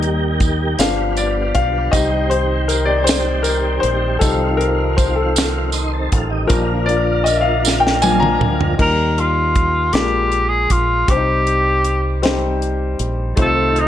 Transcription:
Already playing: fingered electric bass D#2, tonewheel organ D#3 G3 A#3 G4, grand piano G3 A#3 D#4
0.03 closed hi-hat
0.40 kick, closed hi-hat, tambourine
0.79 fingered electric bass G1, tonewheel organ D3 G3 G#3 F4, grand piano F3 B3 D4 F5, snare, closed hi-hat, tambourine
0.86 tonewheel organ B3
1.17 grand piano D5, closed hi-hat, tambourine
1.55 fingered electric bass B1, grand piano F5, kick, closed hi-hat
1.92 fingered electric bass C2, tonewheel organ D#3 G3 C4 G4, grand piano G3 C4 D#4 D#5, kick, closed hi-hat, tambourine
2.30 grand piano C5, closed hi-hat
2.68 grand piano A#4, closed hi-hat, tambourine
2.85 grand piano D5
3.04 grand piano C5, closed hi-hat, tambourine
3.09 snare
3.43 grand piano A#4, closed hi-hat, tambourine
3.80 fingered electric bass A#1, grand piano C5, closed hi-hat
4.19 fingered electric bass C2, tonewheel organ D#3 G#3 C4 F4, grand piano G3 C4 D#4 A4, kick, closed hi-hat, tambourine
4.27 tonewheel organ F3
4.57 grand piano A#4, closed hi-hat
4.97 grand piano C5, kick, closed hi-hat, tambourine
5.16 grand piano A4
5.36 snare, closed hi-hat, tambourine
5.72 tonewheel organ D#4 C5, closed hi-hat, tambourine
5.93 tonewheel organ C4 A4
6.12 fingered electric bass A1, tonewheel organ A3 F4, kick, closed hi-hat
6.30 tonewheel organ G3 D#4
6.47 fingered electric bass A#1, tonewheel organ D3 F3 A#3 F4, grand piano F3 A#3 D4 A#4, kick, closed hi-hat, tambourine
6.86 grand piano D5, closed hi-hat
7.24 grand piano D#5, closed hi-hat, tambourine
7.37 grand piano E5
7.41 grand piano F5
7.65 snare, tambourine
7.80 grand piano G5
7.87 snare
8.02 grand piano F3 A#3 D4 G#5, high tom, tambourine
8.20 grand piano A#5, mid tom
8.41 fingered electric bass D2, mid tom
8.61 floor tom
8.77 fingered electric bass D#2, grand piano D#3 F3 A#3 D#4 A#4, kick, crash
8.82 grand piano G3, tenor saxophone A#4
9.18 tenor saxophone F4, closed hi-hat
9.55 kick, closed hi-hat
9.93 fingered electric bass A#1, grand piano A#2 G#3 D4 F4 A#4, tenor saxophone G4, snare, closed hi-hat
10.32 closed hi-hat
10.49 tenor saxophone G#4
10.70 fingered electric bass A#1, tenor saxophone F4, kick, closed hi-hat
11.08 fingered electric bass C2, grand piano C3 G3 C4 D4 C5, tenor saxophone G4, kick, closed hi-hat
11.17 grand piano D#4
11.47 closed hi-hat
11.84 closed hi-hat
12.22 grand piano G3 C4 D#4 C5, snare, closed hi-hat
12.62 closed hi-hat
12.99 fingered electric bass A#1, closed hi-hat
13.35 fingered electric bass C2, grand piano C3 A3 D#4 F4 C5, tonewheel organ D#3 A3 C4 F4, kick, closed hi-hat
13.42 tenor saxophone A4
13.76 tenor saxophone D#4, closed hi-hat

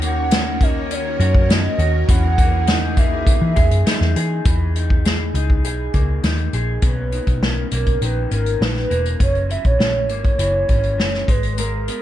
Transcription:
Already playing: picked electric bass D#2, string machine D#3 C#4 F#4 A#4 C#5, clean electric guitar D#3 C#4 F#4
0.02 clean electric guitar A#3, soft synth lead F#5, closed hi-hat
0.31 clean electric guitar C#4, snare, closed hi-hat
0.61 clean electric guitar A#3, soft synth lead D#5, kick, closed hi-hat
0.91 clean electric guitar C#4, soft synth lead C#5, closed hi-hat
1.20 picked electric bass F#2, clean electric guitar F#4, closed hi-hat
1.35 kick
1.49 clean electric guitar C#4, soft synth lead D#5, snare, closed hi-hat
1.78 picked electric bass D#2, clean electric guitar F#4, closed hi-hat
2.09 picked electric bass E2, clean electric guitar E3, string machine E3 G#4, soft synth lead F#5, kick, closed hi-hat
2.38 clean electric guitar A#3, kick, closed hi-hat
2.67 clean electric guitar D#4, snare, closed hi-hat
2.97 clean electric guitar A#3, soft synth lead E5, kick, closed hi-hat
3.27 kick, closed hi-hat
3.41 picked electric bass E3
3.56 picked electric bass E2, clean electric guitar G#4, kick, closed hi-hat
3.71 picked electric bass F#2, closed hi-hat
3.86 clean electric guitar D#4, muted picked electric bass stroke, snare, closed hi-hat
4.01 picked electric bass E2, snare
4.16 picked electric bass E3, clean electric guitar G#4, closed hi-hat
4.45 picked electric bass E2, clean electric guitar E3, kick, closed hi-hat
4.76 clean electric guitar D#4, closed hi-hat
4.90 kick
5.05 clean electric guitar G#4, snare, closed hi-hat
5.34 picked electric bass C#2, clean electric guitar D#4, closed hi-hat
5.50 kick
5.64 picked electric bass B1, clean electric guitar G#4, closed hi-hat
5.94 picked electric bass C#2, clean electric guitar A#3, kick, closed hi-hat
6.24 picked electric bass D#2, clean electric guitar D#4, snare, closed hi-hat
6.37 closed hi-hat
6.53 picked electric bass A#1, clean electric guitar G#4, closed hi-hat
6.82 picked electric bass B1, clean electric guitar B2 C#4, soft synth lead B4, kick, closed hi-hat
7.12 clean electric guitar D#3, closed hi-hat
7.27 picked electric bass B1, kick, closed hi-hat
7.42 clean electric guitar C#4, soft synth lead A#4, snare
7.71 picked electric bass B1, clean electric guitar A#3, soft synth lead A#4, closed hi-hat
7.86 kick, closed hi-hat
8.01 picked electric bass A#1, clean electric guitar D#3, soft synth lead B4, closed hi-hat
8.31 picked electric bass G#1, clean electric guitar C#4, soft synth lead A#4, closed hi-hat
8.46 closed hi-hat
8.61 picked electric bass A#1, clean electric guitar D#3, soft synth lead B4, snare
8.75 snare, closed hi-hat
8.90 picked electric bass E1, clean electric guitar A#3, closed hi-hat
9.05 closed hi-hat
9.19 picked electric bass F#1, clean electric guitar F#2 C#4, soft synth lead C#5, kick, closed hi-hat
9.35 closed hi-hat
9.49 clean electric guitar E3, soft synth lead E5, closed hi-hat
9.65 picked electric bass A#1, soft synth lead C#5, kick, closed hi-hat
9.79 picked electric bass A#1, clean electric guitar C#4, snare
10.09 picked electric bass G#1, clean electric guitar A#3, closed hi-hat
10.24 kick, closed hi-hat
10.39 picked electric bass F#1, clean electric guitar E3, closed hi-hat
10.69 picked electric bass G#1, clean electric guitar C#4, kick, closed hi-hat
10.83 closed hi-hat
10.98 picked electric bass F#1, clean electric guitar E3, snare
11.14 snare
11.28 picked electric bass G#1, clean electric guitar G#3, soft synth lead B4, kick, closed hi-hat
11.43 closed hi-hat
11.53 soft synth lead B4
11.58 clean electric guitar G#3 A#4, soft synth lead A#4, closed hi-hat
11.88 clean electric guitar B3, closed hi-hat

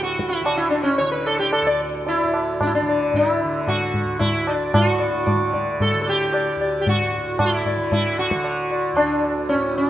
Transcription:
Already playing: tanpura D2 A2 D3
0.03 sitar F#4, tabla te
0.19 tabla ke
0.29 sitar E4, tabla te
0.40 tanpura D3
0.44 sitar F#4, tabla na
0.57 sitar E4 F#4
0.70 sitar D4
0.82 sitar C#4 D4
0.98 tanpura D3, sitar C#5, tabla tin
1.12 sitar B4
1.26 sitar A4, tabla na
1.39 sitar G4
1.53 sitar A4, tabla na
1.61 tanpura D2
1.67 sitar D5
2.07 sitar E4 D5, tabla tin
2.23 tanpura A2
2.34 sitar D5, tabla na
2.61 sitar D4 D5, tabla na, tabla ge
2.67 sitar E4
2.75 sitar D4
2.81 tanpura D3
2.89 sitar D5
3.14 sitar E4 D5, tabla tin, tabla ge
3.44 tanpura D3
3.67 sitar F#4, tabla na, tabla ge
3.94 tabla ge
4.03 tanpura D2
4.19 sitar E4, tabla tin, tabla ge
4.47 sitar D5, tabla na
4.55 sitar D4
4.73 tanpura A2, sitar F#4, tabla na, tabla ge
4.99 sitar D5
5.26 sitar D5, tabla na, tabla ge
5.34 tanpura D3
5.54 sitar D5, tabla ge
5.80 sitar A4, tabla tin, tabla ge
5.94 tanpura D3
6.02 sitar A4
6.07 sitar G4, tabla na
6.33 sitar D5, tabla na
6.55 tanpura D2
6.61 sitar D5
6.81 sitar G4
6.87 sitar F#4, tabla tin, tabla ge
7.16 tanpura A2
7.39 sitar F4, tabla na, tabla ge
7.55 sitar E4
7.66 sitar D5, tabla ge
7.76 tanpura D3
7.92 sitar E4, tabla tin, tabla ge
8.18 sitar F#4, tabla na
8.31 tanpura D3, tabla ke
8.44 tabla na
8.71 sitar D5
8.93 tanpura D2
8.97 sitar D4, tabla na
9.24 tabla na
9.49 sitar C#4, tabla tin
9.54 tanpura A2
9.78 sitar D4

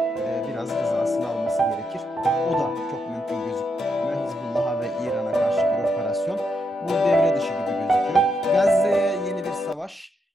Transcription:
Already playing: twelve-string acoustic guitar A3 B3 E4, grand piano E5
0.15 twelve-string acoustic guitar E3 A3 B3 E4, grand piano C5
0.43 twelve-string acoustic guitar A3 B3 E4
0.68 twelve-string acoustic guitar C3 E3 G3 D4 E4
1.21 twelve-string acoustic guitar E3 G3 D4 E4
1.46 grand piano E5
1.59 grand piano G5
1.71 twelve-string acoustic guitar E3 G3 D4 E4
2.17 grand piano A5
2.23 twelve-string acoustic guitar C3 E3 A3 B3 E4, grand piano G5
2.53 grand piano A5
2.75 twelve-string acoustic guitar E3 A3 B3 E4
3.28 twelve-string acoustic guitar E3 A3 B3 E4
3.78 twelve-string acoustic guitar C3 E3 G3 D4 E4
4.29 twelve-string acoustic guitar E3 G3 D4 E4
4.55 twelve-string acoustic guitar G3 D4 E4, grand piano D5
4.82 twelve-string acoustic guitar E3 G3 D4 E4
5.07 twelve-string acoustic guitar G3 D4 E4, grand piano C5
5.33 twelve-string acoustic guitar G2 D3 G3 B3 D4 G4, grand piano D5
5.57 grand piano E5
5.84 twelve-string acoustic guitar G3 B3 D4 G4, grand piano D5
6.37 twelve-string acoustic guitar G3 B3 D4 G4
6.88 twelve-string acoustic guitar G2 D3 G3 B3 D4 G4
7.12 grand piano E5
7.41 twelve-string acoustic guitar G3 B3 D4 G4
7.66 twelve-string acoustic guitar G3 B3 D4 G4
7.90 twelve-string acoustic guitar G3 B3 D4, grand piano F#5
7.94 twelve-string acoustic guitar G4
8.15 twelve-string acoustic guitar G3 B3 D4 G4, grand piano G5
8.43 twelve-string acoustic guitar G2 D3 G3 B3 D4 G4
8.67 grand piano E5
8.92 twelve-string acoustic guitar G3 B3 D4 G4, grand piano D5
9.44 twelve-string acoustic guitar G3 B3 D4 G4

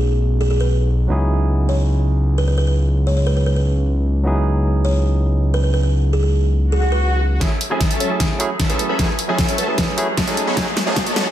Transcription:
Already playing: analog synth bass B1, tine electric piano F#3 A3 C#4 D#4 G#4
0.41 kalimba G#4
0.50 kalimba G#4
0.61 kalimba B4
1.08 analog synth bass C#2, tine electric piano F#3 B3 D#4 E4
1.12 tine electric piano G#4
1.69 kalimba C#5
2.38 kalimba B4
2.48 kalimba B4
2.58 kalimba B4
2.67 kalimba B4
3.07 kalimba C#5
3.17 kalimba C#5
3.27 kalimba B4
3.37 kalimba B4
3.46 kalimba B4
3.56 kalimba B4
4.23 tine electric piano F#3 B3 D#4 E4
4.27 tine electric piano G#4
4.85 kalimba C#5
5.54 kalimba B4
5.64 kalimba B4
5.74 kalimba B4
5.83 kalimba B4
6.13 kalimba G#4
6.23 kalimba G#4
6.62 swell
6.72 kalimba G#4
6.82 kalimba G#4
6.92 kalimba B4
7.40 tine electric piano F#3 A3 C#4 E4 G#4, supersaw synth F#3 C#4 A4 E5 G#5, kick, snare, closed hi-hat, riser
7.61 closed hi-hat
7.70 tine electric piano F#3 A3 C#4 E4 G#4, supersaw synth F#3 C#4 A4 E5 A5
7.81 kick, snare, closed hi-hat
7.91 closed hi-hat
8.00 supersaw synth F#3 C#4 A4 E5 A5, kalimba C#5, closed hi-hat
8.09 tine electric piano F#3 A3 C#4 E4 G#4
8.20 kick, snare, closed hi-hat
8.39 tine electric piano F#3 A3 C#4 E4 G#4, closed hi-hat
8.60 supersaw synth F#3 C#4 A4 E5 A5, kick, snare, closed hi-hat
8.69 tine electric piano F#3 A3 C#4 E4 G#4, supersaw synth F#3 C#4 A4 E5 A5, kalimba B4, closed hi-hat
8.79 kalimba B4, closed hi-hat
8.89 supersaw synth F#3 C#4 A4 E5 B5, kalimba B4
8.98 tine electric piano F#3 A3 C#4 E4 G#4, supersaw synth F#3 A4 E5, kalimba B4, kick, snare, closed hi-hat
9.19 closed hi-hat
9.28 tine electric piano F#3 A3 C#4 E4 G#4, supersaw synth F#3 C#4 A4 E5 A5
9.38 kalimba C#5, kick, snare, closed hi-hat
9.48 kalimba C#5, closed hi-hat
9.58 supersaw synth F#3 C#4 A4 E5 A5, kalimba B4, closed hi-hat
9.67 tine electric piano F#3 A3 C#4 E4 G#4, kalimba B4
9.78 kalimba B4, kick, snare, closed hi-hat
9.88 kalimba B4
9.97 tine electric piano F#3 A3 C#4 E4 G#4, closed hi-hat
10.17 supersaw synth F#3 C#4 A4 E5 A5, kick, snare, closed hi-hat
10.26 tine electric piano F#3 A3 C#4 D#4 G#4, supersaw synth F#3 C#4 A4 E5 A5, closed hi-hat
10.37 closed hi-hat
10.47 supersaw synth B3 F#4 A4 C#5 D#5 B5
10.56 tine electric piano F#3 A3 C#4 D#4 G#4, supersaw synth B3 A4 C#5 G#5, kick, snare, closed hi-hat
10.77 snare, closed hi-hat
10.86 tine electric piano F#3 A3 C#4 D#4 G#4, supersaw synth B3 F#4 A4 C#5 D#5 A5
10.96 kick, snare, closed hi-hat
11.06 closed hi-hat
11.16 supersaw synth B3 F#4 A4 C#5 D#5 A5, kalimba C#5, snare, closed hi-hat
11.25 tine electric piano F#3 A3 C#4 D#4 G#4

